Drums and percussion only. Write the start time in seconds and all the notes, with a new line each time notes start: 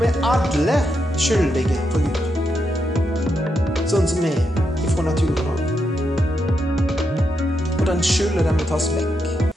0.04 kick
0.14 closed hi-hat
0.34 kick, closed hi-hat
0.44 kick, snare
0.54 snare, clap, closed hi-hat
0.74 kick, closed hi-hat
0.94 closed hi-hat
1.14 closed hi-hat
1.21 closed hi-hat
1.28 closed hi-hat
1.34 kick, closed hi-hat
1.55 open hi-hat
1.65 kick
1.75 closed hi-hat
1.95 kick, closed hi-hat
2.06 kick
2.15 snare, clap, closed hi-hat
2.35 closed hi-hat
2.46 closed hi-hat
2.55 closed hi-hat
2.75 closed hi-hat
2.96 kick, closed hi-hat
3.16 closed hi-hat, open hi-hat
3.22 kick, closed hi-hat
3.29 closed hi-hat
3.36 closed hi-hat
3.47 cross-stick
3.56 kick, closed hi-hat
3.67 kick
3.76 snare, clap, closed hi-hat
3.96 kick, closed hi-hat
4.16 closed hi-hat
4.22 closed hi-hat
4.27 closed hi-hat
4.32 closed hi-hat
4.36 kick, closed hi-hat
4.57 kick, closed hi-hat
4.77 open hi-hat
4.87 kick
4.97 closed hi-hat
5.17 kick, closed hi-hat
5.28 kick
5.37 snare, clap, closed hi-hat
5.57 closed hi-hat
5.68 closed hi-hat
5.77 closed hi-hat
5.98 closed hi-hat
6.18 kick, closed hi-hat
6.38 closed hi-hat
6.48 kick
6.58 closed hi-hat
6.78 kick, closed hi-hat
6.89 kick, snare
6.98 snare, clap, closed hi-hat
7.18 kick, closed hi-hat
7.38 closed hi-hat
7.59 closed hi-hat
7.65 closed hi-hat
7.72 closed hi-hat
7.79 kick, closed hi-hat
7.99 open hi-hat
8.10 kick
8.19 closed hi-hat
8.39 kick, closed hi-hat
8.50 kick
8.59 snare, clap, closed hi-hat
8.79 closed hi-hat
8.90 closed hi-hat
9.00 closed hi-hat
9.20 closed hi-hat
9.40 kick, closed hi-hat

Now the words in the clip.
vi er alle skyldige for Gud, sånn som vi er ifra naturen av. Og den skylden den må tas vekk.